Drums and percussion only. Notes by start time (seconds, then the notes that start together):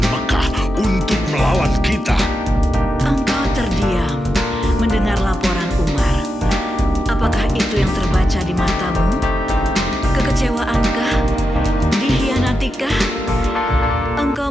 0.03 snare, clap, closed hi-hat
0.30 kick, closed hi-hat
0.47 closed hi-hat
0.57 kick, closed hi-hat
0.84 kick, clap, closed hi-hat
1.01 closed hi-hat
1.11 snare, clap, closed hi-hat
1.28 snare
1.38 kick, open hi-hat
1.55 snare, closed hi-hat
1.65 kick, closed hi-hat
1.92 closed hi-hat
2.09 kick, closed hi-hat
2.19 snare, clap, closed hi-hat
2.46 kick, closed hi-hat
2.63 closed hi-hat
2.74 kick, closed hi-hat
3.01 kick, clap, closed hi-hat
3.18 closed hi-hat
3.28 snare, clap, closed hi-hat
3.44 kick, snare
3.55 open hi-hat
3.71 snare, closed hi-hat
3.82 kick, closed hi-hat
4.09 closed hi-hat
4.25 kick, closed hi-hat
4.35 snare, clap, closed hi-hat
4.63 kick, open hi-hat
4.79 closed hi-hat
4.90 kick, closed hi-hat
5.17 kick, clap, closed hi-hat
5.33 closed hi-hat
5.44 snare, clap, closed hi-hat
5.60 snare
5.71 kick, open hi-hat
5.87 snare, closed hi-hat
5.98 kick, closed hi-hat, crash
6.25 closed hi-hat
6.41 kick, closed hi-hat
6.51 snare, clap, closed hi-hat
6.79 kick, closed hi-hat
6.95 closed hi-hat
7.06 kick, closed hi-hat
7.33 kick, clap, closed hi-hat
7.50 closed hi-hat
7.60 snare, clap, closed hi-hat
7.76 kick, snare
7.87 open hi-hat
8.03 snare, closed hi-hat
8.14 kick, closed hi-hat
8.41 closed hi-hat
8.57 kick, closed hi-hat
8.68 snare, clap, closed hi-hat
8.95 kick, closed hi-hat
9.12 closed hi-hat
9.22 kick, closed hi-hat
9.49 kick, clap, closed hi-hat
9.66 closed hi-hat
9.76 snare, clap, closed hi-hat
9.93 snare
10.03 kick, open hi-hat
10.20 snare, closed hi-hat
10.30 kick, closed hi-hat
10.57 closed hi-hat
10.74 kick, closed hi-hat
10.84 snare, clap, closed hi-hat
11.11 kick, closed hi-hat
11.28 closed hi-hat
11.38 kick, closed hi-hat
11.65 kick, clap, closed hi-hat
11.82 closed hi-hat
11.92 snare, clap, closed hi-hat
12.09 kick, snare
12.19 open hi-hat
12.36 snare, closed hi-hat
12.46 kick, closed hi-hat
12.74 closed hi-hat
12.90 kick, closed hi-hat
13.00 snare, clap, closed hi-hat
13.27 kick, open hi-hat
13.44 closed hi-hat